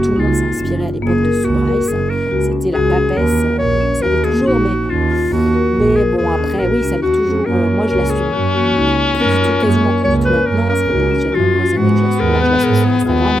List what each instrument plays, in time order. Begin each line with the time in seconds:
Already playing: marimba A#3, clarinet F#4
0.16 double bass C#2, marimba D#4, clarinet F4
0.58 double bass F#1, marimba C#4
0.80 marimba F4
1.01 double bass F#1, marimba A#3, clarinet G#4
1.23 marimba A#4
1.44 double bass C#2, marimba A#3, clarinet F#4
1.68 marimba A#4
1.88 double bass F#1, clarinet G#4
2.09 marimba C#4, clarinet A#4
2.31 double bass C#2, marimba F#4
2.52 marimba C#4
2.73 double bass C#2, marimba F#4, clarinet G#4
2.96 marimba C#4
3.16 double bass D#2, marimba A#3, clarinet A#4
3.59 double bass A#1, marimba A#4, clarinet C#5
3.81 marimba C#4
4.02 double bass D#2, marimba F#4, clarinet A#4
4.24 marimba A#3, clarinet G#4
4.46 double bass A#1, marimba D#4, clarinet F#4
4.89 double bass D#2, marimba C#4, clarinet F4
5.11 marimba F4
5.32 double bass D#2, marimba A#3, clarinet F#4
5.54 marimba A#4
5.75 double bass A#1, marimba A#3
5.96 clarinet G#4, marimba A#4
6.18 double bass D#2, clarinet G#4
6.39 marimba C#4
6.59 double bass A#1, marimba F#4, clarinet A#4
6.82 double bass C#2, marimba C#4
7.02 double bass D#2, clarinet F#4, marimba F#4
7.24 double bass F2, marimba C#4
7.46 double bass F#2, marimba A#3, french horn C#4, clarinet A#4
7.90 double bass C#2, marimba A#4, clarinet A#4
8.10 marimba C#4, clarinet G#4
8.32 double bass F#2, marimba F#4, clarinet F#4
8.54 marimba A#3, clarinet F#4
8.76 double bass C#2, marimba D#4
9.19 double bass F#2, marimba C#4, clarinet A#4
9.40 marimba F4
9.62 double bass F#2, marimba A#3, clarinet C#5
9.83 marimba A#4
10.04 double bass C#2, marimba A#3, clarinet C#5
10.25 marimba A#4, clarinet B4
10.47 double bass F#2, clarinet A#4
10.69 marimba C#4, clarinet A#4
10.90 double bass C#2, marimba F#4
11.11 marimba C#4
11.32 double bass F#2, clarinet F4, marimba F#4
11.55 marimba C#4
11.76 double bass G#2, marimba G#3, french horn B3, clarinet F#4
12.19 double bass D#2, marimba G#4, clarinet A#4
12.41 marimba B3, clarinet B4
12.62 double bass G#2, marimba G#4, clarinet A#4
12.84 marimba B3, clarinet G#4
13.05 double bass D#2, french horn B3, marimba F4